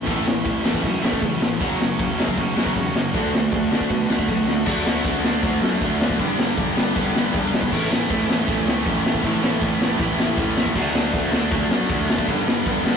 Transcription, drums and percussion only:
0.07 kick, crash
0.28 snare
0.45 kick, crash
0.65 snare
0.74 kick
0.84 kick, crash
1.05 snare
1.13 kick
1.22 kick, crash
1.42 snare
1.61 kick, crash
1.82 snare
1.99 kick, crash
2.20 snare
2.28 kick
2.38 kick, crash
2.58 snare
2.66 kick
2.76 kick, crash
2.96 snare
3.14 kick, crash
3.35 snare
3.52 kick, crash
3.72 snare
3.81 kick
3.89 kick, crash
4.10 snare
4.19 kick
4.27 kick, crash
4.48 snare
4.66 kick, crash
4.87 snare
5.04 kick, ride
5.24 snare
5.43 kick, ride
5.63 snare
5.81 kick, ride
6.01 snare
6.10 kick
6.19 kick, ride
6.40 snare
6.57 kick, ride
6.77 snare
6.96 kick, ride
7.16 snare
7.34 kick, ride
7.54 snare
7.63 kick
7.72 kick, crash
7.93 snare
8.10 kick, ride
8.30 snare
8.48 kick, ride
8.68 snare
8.86 kick, ride
9.06 snare
9.14 kick
9.24 kick, ride
9.44 snare
9.62 kick, ride
9.82 snare
10.00 kick, ride
10.20 snare
10.38 kick, ride
10.57 snare
10.66 kick
10.76 kick, crash
10.95 snare
11.13 kick, ride
11.33 snare
11.52 kick, ride
11.71 snare
11.89 kick, ride
12.10 snare
12.18 kick
12.28 kick, ride
12.48 snare
12.66 kick, ride
12.86 snare

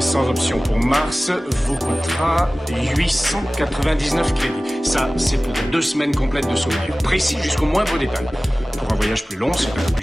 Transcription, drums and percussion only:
0.08 closed hi-hat
0.36 closed hi-hat
0.65 kick, closed hi-hat
0.82 closed hi-hat
0.94 clap, closed hi-hat
1.23 closed hi-hat
1.52 kick, closed hi-hat
1.81 closed hi-hat
2.10 clap, closed hi-hat
2.38 kick, closed hi-hat
2.67 closed hi-hat
2.96 kick, cross-stick, closed hi-hat
3.13 closed hi-hat
3.25 clap, closed hi-hat
3.54 closed hi-hat
3.83 kick, closed hi-hat
4.11 closed hi-hat
4.28 kick
4.40 clap, closed hi-hat
4.69 closed hi-hat
4.98 closed hi-hat
5.27 kick, closed hi-hat
5.44 closed hi-hat
5.56 clap, closed hi-hat
5.85 closed hi-hat
6.14 kick, closed hi-hat
6.43 closed hi-hat
6.71 clap, closed hi-hat
7.00 kick, closed hi-hat
7.29 closed hi-hat
7.52 cross-stick
7.58 kick, closed hi-hat
7.75 closed hi-hat
7.87 clap, closed hi-hat
8.16 closed hi-hat
8.44 kick, closed hi-hat
8.73 cross-stick, closed hi-hat
8.90 kick, closed hi-hat
9.02 clap, closed hi-hat
9.31 closed hi-hat
9.54 closed hi-hat
9.60 snare
9.79 snare
9.88 kick, closed hi-hat

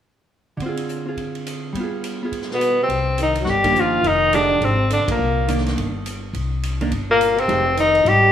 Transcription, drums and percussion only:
0.60 kick, ride
0.77 ride
0.89 hi-hat pedal
1.17 kick, ride
1.35 ride
1.47 hi-hat pedal, ride
1.75 kick, ride
2.04 hi-hat pedal, ride
2.32 kick, ride
2.42 snare
2.51 snare
2.61 hi-hat pedal, ride
2.89 kick, ride
3.18 hi-hat pedal, ride
3.35 ride
3.46 kick, snare
3.64 kick, ride
3.75 hi-hat pedal
4.04 kick, ride
4.33 hi-hat pedal, ride
4.61 kick, ride
4.90 hi-hat pedal, ride
5.08 kick, ride
5.48 hi-hat pedal, ride
5.58 snare
5.66 snare, ride
5.77 kick, ride
6.06 hi-hat pedal, ride
6.34 kick, ride
6.63 hi-hat pedal, ride
6.81 ride
6.91 kick, ride
7.21 hi-hat pedal, ride
7.38 ride
7.49 kick, ride
7.77 hi-hat pedal, ride
7.95 ride
8.06 kick, ride

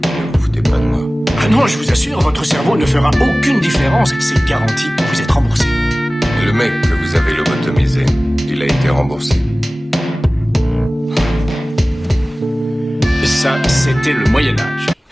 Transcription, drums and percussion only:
0.03 snare, closed hi-hat
0.34 kick
0.65 kick, closed hi-hat
1.27 snare, closed hi-hat
1.58 snare
1.88 kick, closed hi-hat
2.20 kick, closed hi-hat
2.51 snare, closed hi-hat
3.13 kick, closed hi-hat
3.43 closed hi-hat
3.74 snare, closed hi-hat
4.36 kick, closed hi-hat
4.68 closed hi-hat
4.98 snare, closed hi-hat
5.29 kick
5.60 kick, closed hi-hat
5.91 closed hi-hat
6.22 snare, closed hi-hat
6.83 kick, closed hi-hat
7.15 kick, closed hi-hat
7.46 snare, closed hi-hat
7.76 kick
8.08 kick, closed hi-hat
8.38 closed hi-hat
8.69 snare, closed hi-hat
9.31 kick, closed hi-hat
9.63 closed hi-hat
9.93 snare, closed hi-hat
10.24 kick
10.55 kick, closed hi-hat
11.17 snare, closed hi-hat
11.48 snare
11.78 kick, closed hi-hat
12.10 kick, closed hi-hat
13.02 kick, closed hi-hat, crash
13.33 closed hi-hat
13.64 snare, closed hi-hat
14.25 kick, closed hi-hat
14.58 closed hi-hat
14.88 snare, closed hi-hat

